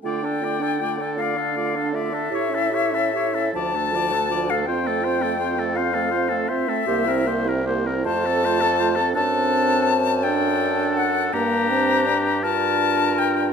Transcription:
X:1
M:6/8
L:1/16
Q:3/8=54
K:Dm
V:1 name="Flute"
g6 f4 e2- | e6 a4- a f | g6 f4 e2- | e4- e z a6 |
[K:Gm] a6 g4 ^f2 | b6 a4 g2 |]
V:2 name="Oboe"
d A d A d A d A d A d A | ^c A c A c A d A d A d A | c A c A c A c A c A c A | c B c B c B c A c A c A |
[K:Gm] A6 A6 | G6 B6 |]
V:3 name="Clarinet"
F D F D F D F D F D F D | G E G E G E F D F D F D | F C F C F C F C F C F C | G E G E G E F A F A F A |
[K:Gm] D6 D6 | D6 F6 |]
V:4 name="French horn"
A, D A, D A, D A, D A, D A, D | E ^C E C E C F, A, F, A, F, A, | C A, C A, C A, C A, C A, C A, | B, C B, C B, C A, C A, C A, C |
[K:Gm] C6 D6 | B,2 C2 D2 D6 |]
V:5 name="Bassoon" clef=bass
D,12 | A,,6 D,,6 | F,,8- F,,2 z2 | C,,6 F,,6 |
[K:Gm] ^F,,12 | G,,12 |]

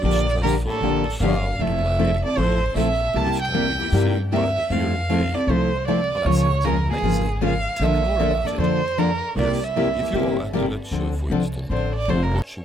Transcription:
X:1
M:4/4
L:1/8
Q:"Swing" 1/4=154
K:F
V:1 name="Violin"
d2 B A3 f2 | e3 d c2 e2 | a g4 z e2 | f3 d c2 d2 |
_d2 B _A3 f2 | e3 d c2 B2 | d e4 z3 | [K:Dm] z4 c d (3c B A |]
V:2 name="Steel-string acoustic guitar"
[D,F,B,DG] z [D,F,B,DG] [B,DG] [D,F,B,DG] z [D,F,B,DG] z | [F,A,CEA] z [F,A,CEA] [CEA] [F,A,CEA] z [F,A,CEA] z | [C,G,B,EG] z [C,G,B,EG] [B,EG] [C,G,B,EG] z [C,G,B,EG] z | [F,A,CEA] z [F,A,CEA] [CEA] [F,A,CEA] z [F,A,CEA] z |
[_D,F,B,F_A] z [D,F,B,FA] [B,FA] [D,F,B,FA] z [D,F,B,FA] z | [D,F,B,DA] z [D,F,B,DA] [B,DA] [D,F,B,DA] z [D,F,B,DA] z | [C,G,B,EG] z [C,G,B,EG] [B,EG] [C,G,B,EG] z [C,G,B,EG] z | [K:Dm] [D,F,CDA] z [D,F,CDA] z [D,F,CDA] z [D,F,CDA] z |]
V:3 name="Steel-string acoustic guitar"
[D,F,B,DG] z [D,F,B,DG] z [D,F,B,DG] z [D,F,B,DG] z | [F,CEA] z [F,CEA] z [F,CEA] z [F,CEA] z | [C,G,B,EG] z [C,G,B,EG] z [C,G,B,EG] z [C,G,B,EG] z | [F,CEA] z [F,CEA] z [F,CEA] z [F,CEA] z |
[_D,F,_A,_DFB] z [D,F,A,DFB] z [D,F,A,DFB] z [D,F,A,DFB] z | [D,F,B,DA] z [D,F,B,DA] z [D,F,B,DA] z [D,F,B,DA] z | [C,G,B,EG] z [C,G,B,EG] z [C,G,B,EG] z [C,G,B,EG] z | [K:Dm] z8 |]
V:4 name="Upright bass" clef=bass
B,,,4 A,,,2 G,,,2 | F,,,4 A,,,2 B,,,2 | C,,4 G,,4 | F,,4 C,,4 |
_D,,4 _A,,,4 | B,,,4 F,,4 | C,,4 G,,,4 | [K:Dm] D,,2 C,,2 A,,,2 F,,,2 |]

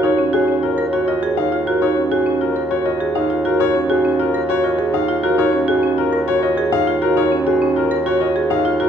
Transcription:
X:1
M:3/4
L:1/16
Q:1/4=101
K:Ebm
V:1 name="French horn"
d8- d3 z | z12 | z12 | z12 |
z12 |]
V:2 name="Grand piano"
d z A z B z d e z f z B | d z A z B z d e z f z B | d z A z B z d e z f z B | d z A z B z d e z f z B |
d z A z B z d e z f z B |]
V:3 name="Marimba"
E D G D F B G F A E F G | E D G D F B G F A E F G | E D G D F B G F A E F G | E D G D F B G F A E F G |
E D G D F B G F A E F G |]
V:4 name="Bassoon" clef=bass
E,,12- | E,,12- | E,,12- | E,,12- |
E,,12 |]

